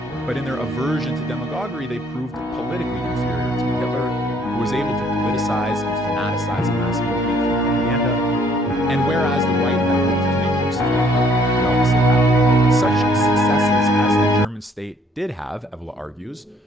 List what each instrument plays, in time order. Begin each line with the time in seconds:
Already playing: grand piano F#2, viola section B3 D#4, violin section F#4
0.11 grand piano D#2, cello section D#3, viola section A#3, violin section D#5
0.87 grand piano A#2
2.33 double bass section B1, grand piano B1, cello section B2, violin section B3 F#5, french horn section B3 D#4, viola section D#4, clarinet D#4, cor anglais B4, flute section F#5
2.51 violin section D#4, grand piano F#4
2.67 grand piano D#4, violin section F#4
2.86 violin section B4, grand piano B4
3.04 grand piano D#4, violin section F#4
3.21 violin section D#4, grand piano B4
3.40 violin section B3, grand piano D#4
3.56 violin section D#4, grand piano F#4
3.74 violin section F#4, grand piano D#5
3.92 grand piano B4, violin section B4
4.10 violin section F#4, grand piano A#4
4.27 violin section D#4, grand piano B4
4.45 double bass section G#1, grand piano G#2, cello section G#2, violin section B3 G#5, flute section G#5
4.62 grand piano G#4
4.66 violin section D#4
4.80 grand piano D#4, violin section G#4
4.99 grand piano B4, violin section B4
5.16 grand piano D#4, violin section G#4
5.33 grand piano B4
5.38 violin section D#4
5.51 grand piano D#4
5.56 violin section B3
5.69 violin section D#4, grand piano G#4
5.87 violin section G#4, grand piano D#5
6.04 grand piano B4
6.08 violin section B4
6.21 violin section G#4, grand piano A#4
6.41 violin section D#4, grand piano B4
6.55 double bass section A#1, cello section A#2, grand piano A#2, timpani A#2, violin section A#3 F5, french horn section A#3 D4, viola section D4, clarinet D4, cor anglais A#4, flute section A#5
6.73 violin section D4, grand piano F4
6.93 grand piano D4, violin section F4
7.10 violin section A#4, grand piano A#4
7.26 grand piano D4, violin section F4
7.43 violin section D4, grand piano A#4
7.63 violin section A#3, grand piano D4
7.78 violin section D4, grand piano F4
7.96 violin section F4
8.00 grand piano D5
8.16 violin section A#4, grand piano A#4
8.32 violin section F4, grand piano G#4
8.49 violin section D4
8.54 grand piano A#4
8.67 double bass section F#1, cello section F#2, grand piano F#2, french horn section G#3 A#3, violin section C#4 G#5, clarinet C#4, viola section C#4, flute section G#5
8.85 violin section F#4, grand piano G#4
9.02 violin section G#4
9.07 grand piano C#4
9.19 violin section A#4
9.24 grand piano A#4
9.38 violin section G#4
9.42 grand piano C#4
9.54 violin section F#4
9.60 grand piano A#4
9.74 violin section C#4, grand piano C#4
9.91 violin section F#4, grand piano G#4
10.09 violin section G#4, grand piano C#5
10.25 violin section A#4, grand piano A#4
10.45 violin section G#4, grand piano G#4
10.61 violin section F#4, grand piano A#4
10.76 double bass section B1, grand piano B1, cello section B2, violin section B3 F#5, french horn section B3 D#4, clarinet D#4, viola section D#4, cor anglais B4, flute section F#5
10.94 violin section D#4, grand piano F#4
11.09 violin section F#4
11.15 grand piano D#4
11.28 violin section B4, grand piano B4
11.43 violin section F#4
11.47 grand piano D#4
11.61 violin section D#4, grand piano B4
11.79 violin section B3, grand piano D#4
11.96 violin section D#4, grand piano F#4
12.14 violin section F#4, grand piano D#5
12.33 violin section B4, grand piano B4
12.49 violin section F#4, grand piano A#4
12.65 violin section D#4, grand piano B4
12.84 double bass section G#1, cello section G#2, grand piano G#2, violin section B3 G#5, flute section G#5
13.01 violin section D#4, grand piano G#4
13.19 grand piano D#4, violin section G#4
13.35 violin section B4, grand piano B4
13.53 grand piano D#4, violin section G#4
13.69 violin section D#4, grand piano B4
13.87 violin section B3, grand piano D#4
14.05 violin section D#4, grand piano G#4
14.22 violin section G#4, grand piano D#5
14.39 violin section B4, grand piano B4